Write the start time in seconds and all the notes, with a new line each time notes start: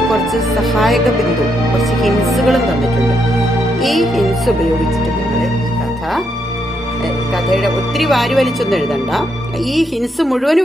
Already playing: F1 F2 D3 C4 A4 A5
0.36 A#1 A#2 D4 F4 A#4 D5
1.15 D#5
1.56 D#3 C4 G4
1.98 F3
2.40 D3 F5
2.85 D#3 A#3 G4 A#4 G5
3.88 F5
4.41 D#3 G3 D#4 A#4 A#5
6.14 A#1 A#2 D3 D4 F4 A#4 D6